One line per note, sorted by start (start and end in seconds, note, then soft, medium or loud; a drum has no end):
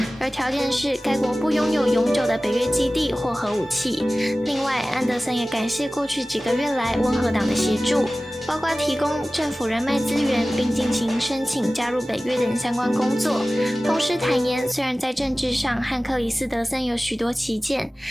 0.04 11.81 A4 medium
0.04 11.81 A5 medium
0.04 shaker medium
0.22 shaker medium
0.40 shaker medium
0.50 snare soft
0.59 0.65 B4 medium
0.59 shaker medium
0.68 0.74 B4 medium
0.77 shaker medium
0.94 shaker medium
1.05 1.49 A3 medium
1.05 1.49 D4 medium
1.05 1.49 G4 medium
1.05 1.49 B4 loud
1.14 shaker medium
1.23 1.29 A4 medium
1.23 closed hi-hat soft
1.32 1.39 A4 medium
1.32 shaker medium
1.51 2.04 A3 medium
1.51 2.04 D4 medium
1.51 2.04 G4 medium
1.51 2.04 B4 medium
1.51 open hi-hat medium
1.60 snare soft
1.69 shaker medium
1.79 2.01 B4 medium
1.88 shaker medium
1.97 closed hi-hat soft
2.06 2.12 A3 medium
2.06 2.12 D4 medium
2.06 2.12 G4 medium
2.06 2.12 B4 medium
2.06 2.29 D5 medium
2.06 shaker medium
2.15 snare medium
2.25 shaker medium
2.43 2.95 B4 medium
2.43 shaker medium
2.52 closed hi-hat soft
2.61 shaker medium
2.79 shaker medium
2.98 shaker medium
3.16 shaker medium
3.35 shaker medium
3.45 snare soft
3.53 shaker medium
3.72 shaker medium
3.90 shaker medium
4.00 4.44 A3 medium
4.00 4.44 D4 medium
4.00 4.44 G4 medium
4.00 4.44 B4 loud
4.10 shaker medium
4.18 closed hi-hat soft
4.27 shaker medium
4.46 open hi-hat medium
4.54 snare medium
4.64 shaker medium
4.83 shaker medium
4.92 closed hi-hat soft
5.01 5.07 A3 medium
5.01 5.07 D4 medium
5.01 5.07 G4 medium
5.01 5.07 B4 medium
5.01 shaker medium
5.10 snare soft
5.19 shaker medium
5.37 shaker medium
5.47 closed hi-hat soft
5.56 shaker medium
5.74 shaker medium
5.92 shaker medium
6.11 shaker medium
6.29 shaker medium
6.39 snare soft
6.48 6.54 B4 medium
6.48 shaker medium
6.57 6.63 B4 medium
6.67 shaker medium
6.85 shaker medium
6.94 7.38 A3 medium
6.94 7.38 C#4 medium
6.94 7.38 D4 medium
6.94 7.38 B4 loud
7.04 shaker medium
7.13 7.18 A4 medium
7.13 closed hi-hat soft
7.22 7.28 A4 medium
7.22 shaker medium
7.40 7.93 A3 medium
7.40 7.93 C#4 medium
7.40 7.93 D4 medium
7.40 7.93 B4 medium
7.40 open hi-hat medium
7.49 snare soft
7.59 7.75 F#4 medium
7.59 shaker medium
7.77 7.99 B4 medium
7.77 shaker medium
7.86 closed hi-hat soft
7.95 8.01 A3 medium
7.95 8.01 C#4 medium
7.95 8.01 D4 medium
7.95 8.01 B4 medium
7.95 shaker medium
8.05 snare soft
8.14 shaker medium
8.32 shaker medium
8.41 closed hi-hat soft
8.51 shaker medium
8.69 9.21 D5 medium
8.69 shaker medium
8.88 shaker medium
9.05 shaker medium
9.24 shaker medium
9.34 snare soft
9.42 shaker medium
9.61 shaker medium
9.79 shaker medium
9.89 10.32 A3 medium
9.89 10.32 C#4 medium
9.89 10.32 D4 medium
9.89 10.32 B4 loud
9.98 shaker medium
10.07 closed hi-hat soft
10.16 snare medium
10.16 shaker medium
10.25 snare loud
10.25 shaker medium
10.34 10.88 A3 medium
10.34 10.88 C#4 medium
10.34 10.88 D4 medium
10.34 10.88 B4 medium
10.34 open hi-hat medium
10.45 snare soft
10.52 snare loud
10.52 shaker medium
10.63 closed hi-hat soft
10.71 shaker medium
10.80 snare loud
10.80 shaker medium
10.90 10.96 A3 medium
10.90 10.96 C#4 medium
10.90 10.96 D4 medium
10.90 10.96 B4 medium
11.08 snare medium
11.08 shaker medium
11.18 snare soft
11.26 shaker medium
11.45 shaker medium
11.63 11.69 A3 medium
11.63 11.69 C#4 medium
11.63 11.69 D4 medium
11.63 11.69 B4 medium
11.63 shaker medium
11.81 14.72 A4 medium
11.81 14.72 A5 medium
11.81 shaker medium
12.00 shaker medium
12.18 shaker medium
12.28 snare soft
12.37 12.43 B4 medium
12.37 shaker medium
12.47 12.52 B4 medium
12.55 shaker medium
12.73 shaker medium
12.83 13.27 A3 medium
12.83 13.27 D4 medium
12.83 13.27 G4 medium
12.83 13.27 B4 loud
12.93 shaker medium
13.01 13.08 A4 medium
13.01 closed hi-hat soft
13.10 13.17 A4 medium
13.10 shaker medium
13.29 13.82 A3 medium
13.29 13.82 D4 medium
13.29 13.82 G4 medium
13.29 13.82 B4 medium
13.29 open hi-hat medium
13.38 snare soft
13.47 shaker medium
13.57 13.79 B4 medium
13.66 shaker medium
13.75 closed hi-hat soft
13.84 13.90 A3 medium
13.84 13.90 D4 medium
13.84 13.90 G4 medium
13.84 13.90 B4 medium
13.84 14.07 D5 medium
13.84 shaker medium
13.93 snare medium
14.03 shaker medium
14.21 14.72 B4 medium
14.21 shaker medium
14.31 closed hi-hat soft
14.39 shaker medium
14.58 shaker medium